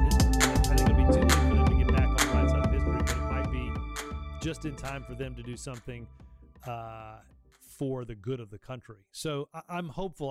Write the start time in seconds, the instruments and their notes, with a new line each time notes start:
Already playing: ambient pad C4 G4 D5, string machine A5
0.11 fm bass C2, closed hi-hat
0.20 kick, open hi-hat
0.33 closed hi-hat
0.42 clap
0.55 fm bass G1, kick, closed hi-hat
0.64 open hi-hat
0.78 closed hi-hat
0.86 fm bass D2, ambient pad D4, string machine D6, kick
1.06 synth stab D4 F4 A4 C5, ambient pad A4
1.10 ambient pad E5
1.22 fm bass D2, cross-stick
1.31 clap
1.53 fm bass D2
1.67 kick
1.89 fm bass D2, cross-stick
1.98 kick
2.20 clap
2.33 fm bass D2
2.42 synth stab D4 F4 A4 C5
2.64 fm bass D2, kick
2.86 synth stab D4 F4 A4 C5
3.00 fm bass D2, kick, cross-stick
3.09 clap
3.31 fm bass D2
3.44 kick
3.67 fm bass D2
3.75 kick
3.98 clap
4.11 fm bass D2, kick
4.42 fm bass A1, kick
4.64 synth stab A3 C4 E4 G4
4.78 fm bass A1, cross-stick
4.86 clap
5.09 fm bass A1
5.22 kick
5.44 fm bass A1, cross-stick
5.53 kick
5.75 clap
5.89 fm bass C2
5.98 synth stab C4 D#4 G4 A#4, ambient pad C4
6.20 fm bass C2, kick
6.36 ambient pad D5
6.42 synth stab C4 D#4 G4 A#4
6.56 fm bass C2, kick, cross-stick
6.64 clap
6.86 fm bass C2
7.00 kick
7.22 fm bass C2
7.31 kick, cross-stick
7.44 synth stab C4 D#4 G4 A#4
7.53 clap
7.67 fm bass G1, kick